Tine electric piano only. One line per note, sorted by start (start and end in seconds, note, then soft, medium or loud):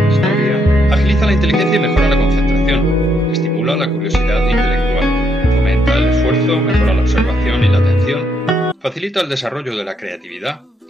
0.00 1.54 C#3 medium
0.00 1.51 E3 medium
0.00 1.53 B3 medium
0.00 1.53 C#4 medium
0.00 1.54 G#4 medium
0.00 1.54 B4 medium
1.51 2.74 E3 medium
1.51 2.74 D#4 medium
1.51 2.75 F#4 medium
1.51 2.75 G#4 medium
2.82 4.46 E3 medium
2.82 4.46 D#4 medium
2.82 4.46 F#4 medium
2.82 2.91 A#4 medium
2.91 4.50 B4 medium
5.43 6.25 B2 medium
5.43 6.25 B3 medium
5.43 6.26 D#4 medium
5.43 6.26 A4 medium
6.30 7.93 B2 medium
6.30 7.94 B3 medium
6.30 7.94 D#4 medium
6.30 7.94 G#4 medium
8.47 8.72 E3 medium
8.47 8.72 F#4 medium
8.47 8.72 G#4 medium
8.47 8.72 D#5 medium